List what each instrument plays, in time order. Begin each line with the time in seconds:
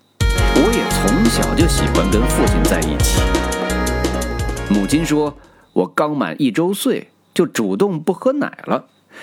0.21 detuned saw bass F#1, analog synth pad A#3 F4 G#4, tenor saxophone A#4, kick, closed hi-hat
0.30 closed hi-hat, shaker
0.35 grand piano F#3 A#3, kick, closed hi-hat, shaker
0.39 grand piano F4 G#4
0.48 closed hi-hat
0.56 snare, closed hi-hat
0.65 shaker
0.73 closed hi-hat, shaker
0.79 grand piano F#3 A#3
0.84 grand piano F4 G#4
0.90 detuned saw bass F#1, tenor saxophone G#4, closed hi-hat
1.08 detuned saw bass F#1, closed hi-hat, shaker
1.25 snare, closed hi-hat
1.33 grand piano F#3 A#3 F4 C#5, shaker
1.43 closed hi-hat, shaker
1.60 detuned saw bass C#2, analog synth pad B3 D#4 A#4, tenor saxophone G#4, kick, closed hi-hat
1.70 closed hi-hat, shaker
1.76 grand piano F3 B3 D#4 A#4, closed hi-hat, shaker
1.87 closed hi-hat
1.95 detuned saw bass G#1, tenor saxophone F4, snare, closed hi-hat
2.05 shaker
2.13 kick, closed hi-hat, shaker
2.20 grand piano F3 B3 D#4 A#4
2.30 tenor saxophone D#4, closed hi-hat
2.36 grand piano F3 B3
2.40 grand piano D#4 G#4
2.47 kick, closed hi-hat, shaker
2.65 snare, closed hi-hat
2.74 shaker
2.82 detuned saw bass B1, analog synth pad C#4 A#4, closed hi-hat, shaker
3.00 detuned saw bass B1, tenor saxophone A#4, kick, closed hi-hat, high bongo
3.09 closed hi-hat, shaker
3.14 grand piano F#3 B3, kick, closed hi-hat, high bongo, shaker
3.18 grand piano D#4 A#4
3.27 closed hi-hat
3.35 snare, closed hi-hat
3.44 high bongo, shaker
3.52 closed hi-hat, shaker
3.58 grand piano F#3 B3, high bongo
3.63 grand piano D#4 A#4
3.69 detuned saw bass B1, tenor saxophone G#4, closed hi-hat
3.87 detuned saw bass B1, closed hi-hat, high bongo, shaker
4.04 snare, closed hi-hat, high bongo
4.12 grand piano F#3 B3 D#4 C#5, shaker
4.22 detuned saw bass A#1, analog synth pad C#4 F4 G#4, closed hi-hat, shaker
4.31 high bongo
4.39 tenor saxophone G#4, kick, closed hi-hat
4.49 snare, closed hi-hat, high bongo, shaker
4.55 grand piano G#3 C#4 F4 A#4, tenor saxophone C#5, closed hi-hat, shaker
4.66 closed hi-hat
4.74 detuned saw bass F1, snare, closed hi-hat, high bongo
4.84 shaker
4.92 kick, closed hi-hat, high bongo, shaker
4.99 grand piano G#3 C#4 F4 A#4
5.09 closed hi-hat
5.17 grand piano G#3 C#4 F4 G#4, high bongo
5.25 grand piano G#3 C#4 F4 C#5, kick, closed hi-hat, shaker
5.34 grand piano G#3 C#4 F4 C#5, high bongo
5.44 snare, closed hi-hat
5.52 grand piano G#3 C#4 F4 C#5, shaker
5.61 detuned saw bass F1, closed hi-hat, high bongo, shaker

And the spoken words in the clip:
我也从小就喜欢跟父亲在一起。母亲说，我刚满一周岁就主动不喝奶了，